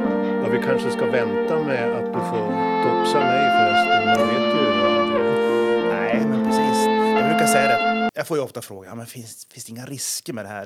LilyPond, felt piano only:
\new Staff \with { instrumentName = "Felt piano" } { \time 6/8 \key f \major \tempo 4. = 59 << { d''2~ d''8 r8 | r2. | r2. | r2. | } \\ { g,8 g'8 bes'8 bes'8 bes'8 bes8 | f,8 c'8 f'8 g'8 f'8 a8 | bes,8 d'8 f'8 g'8 f'8 f8 | a,8 c'8 a'8 a'8 a'8 a8 | } >> }